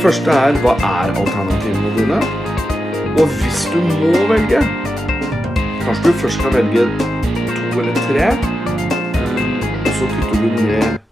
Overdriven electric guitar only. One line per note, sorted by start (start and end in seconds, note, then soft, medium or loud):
0.00 0.28 A#2 medium
0.00 0.31 F3 medium
0.00 0.31 G#3 medium
0.00 0.30 D4 medium
0.00 0.32 F4 medium
0.30 1.48 A#2 medium
0.30 1.50 F3 medium
0.30 1.49 G#3 medium
0.30 1.49 D4 medium
0.30 1.52 F4 medium
1.50 2.20 G#3 medium
1.50 2.21 C4 medium
1.50 2.23 F4 medium
1.50 2.21 G#4 loud
2.21 3.40 G#3 medium
2.21 3.40 C4 medium
2.21 3.41 F4 medium
2.21 3.41 G#4 medium
3.41 4.12 G3 medium
3.41 4.13 A#3 medium
3.41 4.12 D4 loud
3.41 4.15 G4 loud
4.12 5.31 G3 medium
4.12 5.57 A#3 medium
4.12 5.32 D4 medium
4.12 5.32 G4 medium
5.56 6.29 G#3 medium
5.56 6.28 C4 medium
5.56 6.27 D#4 loud
5.56 6.27 G#4 loud
6.27 7.23 G#3 medium
6.27 7.24 C4 medium
6.27 7.22 D#4 medium
6.27 7.25 G#4 medium
7.23 7.94 A#2 medium
7.23 7.96 F3 medium
7.23 7.96 G#3 medium
7.23 7.95 D4 medium
7.23 7.98 G#4 loud
7.96 9.14 A#2 medium
7.96 9.14 F3 medium
7.96 9.13 G#3 medium
7.96 9.14 D4 medium
7.96 9.15 G#4 medium
9.14 9.84 G#3 medium
9.14 9.85 C4 medium
9.14 9.86 F4 loud
9.14 9.86 G#4 loud
9.85 10.97 G#3 medium
9.85 10.97 C4 medium
9.85 10.97 F4 medium
9.85 10.97 G#4 medium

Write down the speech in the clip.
første er hva er alternativene dine? Og hvis du må velge Kanskje du først skal velge to eller tre, um, og så kutter du ned